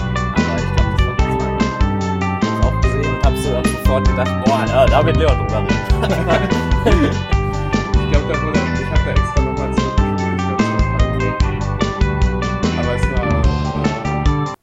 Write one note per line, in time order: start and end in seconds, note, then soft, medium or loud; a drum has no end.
0.00 0.29 B1 medium
0.00 0.77 G2 medium
0.00 1.18 G3 medium
0.00 0.36 D4 soft
0.00 0.15 F#4 medium
0.00 0.15 B4 medium
0.00 0.55 B4 medium
0.16 1.16 F#4 medium
0.16 0.36 D5 medium
0.16 closed hi-hat medium
0.36 0.58 E2 medium
0.36 0.47 C4 medium
0.36 0.76 B4 medium
0.36 snare loud
0.36 closed hi-hat medium
0.47 1.19 D4 soft
0.56 1.07 F#1 medium
0.56 1.16 B4 medium
0.56 closed hi-hat medium
0.77 0.97 A2 medium
0.77 0.98 B4 medium
0.77 kick medium
0.77 closed hi-hat medium
0.98 1.17 B2 medium
0.98 1.19 D5 medium
0.98 kick medium
0.98 closed hi-hat medium
1.18 1.35 C2 medium
1.18 2.82 C3 medium
1.18 2.05 G3 medium
1.18 1.39 D#4 medium
1.18 1.81 G4 medium
1.18 1.60 A4 medium
1.18 2.02 A4 medium
1.18 kick medium
1.18 closed hi-hat medium
1.39 1.56 C2 medium
1.39 2.42 D#4 medium
1.39 closed hi-hat medium
1.59 1.68 C2 medium
1.59 1.80 C5 medium
1.59 snare loud
1.59 closed hi-hat medium
1.81 2.01 G2 medium
1.81 2.22 G4 medium
1.81 2.21 A4 medium
1.81 kick medium
1.81 closed hi-hat medium
2.01 2.34 F#2 medium
2.01 2.63 A4 medium
2.01 closed hi-hat medium
2.21 2.42 G4 medium
2.21 3.87 G4 medium
2.21 closed hi-hat medium
2.42 2.64 A2 medium
2.42 3.04 D#4 medium
2.42 2.83 C5 medium
2.42 snare loud
2.42 closed hi-hat medium
2.63 3.12 A1 medium
2.63 3.22 C5 medium
2.63 kick medium
2.63 closed hi-hat medium
2.82 3.22 C3 medium
2.82 3.03 D#5 medium
2.82 kick medium
2.82 snare soft
2.82 closed hi-hat medium
3.03 3.22 D#4 medium
3.03 3.24 C5 medium
3.03 closed hi-hat medium
3.23 3.40 C2 medium
3.23 4.86 C3 medium
3.23 3.64 A4 medium
3.23 kick loud
3.23 closed hi-hat medium
3.44 3.61 C2 medium
3.44 4.47 D#4 medium
3.44 closed hi-hat medium
3.64 3.73 C2 medium
3.64 3.85 D#5 medium
3.64 snare loud
3.64 closed hi-hat medium
3.85 4.06 G2 medium
3.85 4.27 G4 medium
3.85 4.26 C5 medium
3.85 kick medium
3.85 closed hi-hat medium
4.05 4.39 F#2 medium
4.05 4.67 A4 medium
4.05 kick medium
4.05 closed hi-hat medium
4.25 5.89 G4 soft
4.25 4.47 D#5 medium
4.25 closed hi-hat medium
4.46 4.68 A2 medium
4.46 5.06 D#4 medium
4.46 4.86 C5 medium
4.46 snare loud
4.46 closed hi-hat medium
4.66 5.16 A1 medium
4.66 5.26 C5 medium
4.66 closed hi-hat medium
4.87 5.26 C3 medium
4.87 5.08 C5 medium
4.87 kick medium
4.87 snare soft
5.01 mid tom medium
5.08 5.26 D#4 soft
5.08 5.28 D#5 medium
5.15 floor tom medium
5.28 5.45 G1 medium
5.28 6.92 G2 medium
5.28 5.69 G4 medium
5.28 kick loud
5.28 closed hi-hat medium
5.48 5.65 G1 medium
5.48 6.49 D4 medium
5.48 closed hi-hat medium
5.69 5.77 G1 medium
5.69 7.73 G3 medium
5.69 5.90 B4 medium
5.69 snare loud
5.69 closed hi-hat medium
5.90 6.10 D2 medium
5.90 6.30 F#4 medium
5.90 kick medium
5.90 closed hi-hat medium
6.10 6.43 B1 medium
6.10 6.70 B4 medium
6.10 closed hi-hat medium
6.30 6.51 F#4 medium
6.30 7.30 F#4 medium
6.30 closed hi-hat medium
6.50 6.73 E2 medium
6.50 7.12 D4 medium
6.50 6.90 B4 medium
6.50 snare loud
6.50 closed hi-hat medium
6.71 7.21 F#1 medium
6.71 7.30 B4 medium
6.71 kick medium
6.71 closed hi-hat medium
6.90 7.11 D5 medium
6.90 kick medium
6.90 closed hi-hat medium
7.11 7.31 D4 soft
7.11 7.32 B4 medium
7.11 snare soft
7.11 closed hi-hat medium
7.32 7.49 G1 medium
7.32 8.96 G2 medium
7.32 7.73 G4 medium
7.32 kick loud
7.32 closed hi-hat medium
7.52 7.69 G1 medium
7.52 8.55 D4 medium
7.52 closed hi-hat medium
7.72 7.81 G1 medium
7.72 10.22 G3 medium
7.72 7.93 D5 medium
7.72 snare loud
7.72 closed hi-hat medium
7.93 8.14 D2 medium
7.93 8.34 F#4 medium
7.93 8.34 B4 medium
7.93 kick medium
7.93 closed hi-hat medium
8.14 8.47 B1 medium
8.14 8.75 B4 medium
8.14 kick medium
8.14 closed hi-hat medium
8.34 9.35 F#4 soft
8.34 8.54 D5 medium
8.34 closed hi-hat medium
8.54 8.76 E2 medium
8.54 8.66 C4 medium
8.54 8.94 B4 medium
8.54 snare loud
8.54 closed hi-hat medium
8.66 9.16 D4 soft
8.74 9.24 F#1 medium
8.74 9.35 B4 medium
8.74 closed hi-hat medium
8.95 9.16 B4 medium
8.95 kick medium
8.95 closed hi-hat medium
9.16 9.35 D4 medium
9.16 9.37 D5 medium
9.16 kick medium
9.16 closed hi-hat medium
9.36 9.53 C2 medium
9.36 10.98 C3 medium
9.36 9.78 A4 medium
9.36 kick loud
9.36 closed hi-hat medium
9.57 9.74 C2 medium
9.57 10.58 D#4 medium
9.57 closed hi-hat medium
9.77 9.86 C2 medium
9.77 9.98 C5 medium
9.77 snare loud
9.77 closed hi-hat medium
9.97 10.18 G2 medium
9.97 10.40 G4 medium
9.97 10.38 A4 medium
9.97 kick medium
9.97 closed hi-hat medium
10.18 10.51 F#2 medium
10.18 10.80 A4 medium
10.18 closed hi-hat medium
10.39 10.59 G4 medium
10.39 11.41 G4 medium
10.39 closed hi-hat medium
10.59 10.81 A2 medium
10.59 11.20 D#4 medium
10.59 10.99 C5 medium
10.59 snare loud
10.59 closed hi-hat medium
10.79 11.29 A1 medium
10.79 11.39 C5 medium
10.79 kick medium
10.79 closed hi-hat medium
10.99 11.38 C3 medium
10.99 11.20 D#5 medium
10.99 kick medium
10.99 closed hi-hat medium
11.20 11.39 D#4 medium
11.20 11.41 C5 medium
11.20 closed hi-hat medium
11.39 11.57 G1 medium
11.39 13.02 G2 medium
11.39 11.80 G3 medium
11.39 11.59 D4 medium
11.39 12.01 F#4 medium
11.39 12.20 B4 medium
11.39 kick loud
11.39 closed hi-hat medium
11.59 11.76 G1 medium
11.59 12.62 D4 medium
11.59 closed hi-hat medium
11.80 11.89 G1 medium
11.80 14.03 G3 medium
11.80 12.00 D5 medium
11.80 snare loud
11.80 closed hi-hat medium
12.01 12.22 D2 medium
12.01 12.41 F#4 medium
12.01 12.42 B4 medium
12.01 kick medium
12.01 closed hi-hat medium
12.22 12.55 B1 medium
12.22 12.83 B4 medium
12.22 kick medium
12.22 closed hi-hat medium
12.42 13.42 F#4 medium
12.42 12.63 D5 medium
12.42 snare soft
12.42 closed hi-hat medium
12.62 12.85 E2 medium
12.62 12.72 C4 medium
12.62 13.02 B4 medium
12.62 snare medium
12.62 closed hi-hat medium
12.72 13.23 D4 soft
12.83 13.00 F#1 medium
12.83 13.42 B4 medium
12.83 closed hi-hat medium
13.03 13.22 B1 medium
13.03 13.44 G2 medium
13.03 13.23 B4 medium
13.03 kick medium
13.03 high tom soft
13.17 kick medium
13.23 13.42 D2 medium
13.23 13.42 D4 soft
13.23 13.43 D5 medium
13.31 floor tom medium
13.43 13.69 D2 medium
13.43 14.54 D3 medium
13.43 13.84 C5 medium
13.43 kick medium
13.43 crash medium
13.65 14.05 G4 soft
13.65 closed hi-hat soft
13.75 13.91 D2 medium
13.84 14.04 A4 medium
13.84 14.26 A4 medium
13.84 snare loud
13.84 closed hi-hat medium
14.04 14.22 D2 medium
14.04 14.54 G3 medium
14.04 14.26 G4 medium
14.04 14.54 G4 medium
14.04 closed hi-hat medium
14.25 14.42 D3 medium
14.25 14.54 A4 medium
14.25 14.54 D5 medium
14.25 kick medium
14.25 closed hi-hat medium
14.45 14.54 C4 soft
14.45 closed hi-hat medium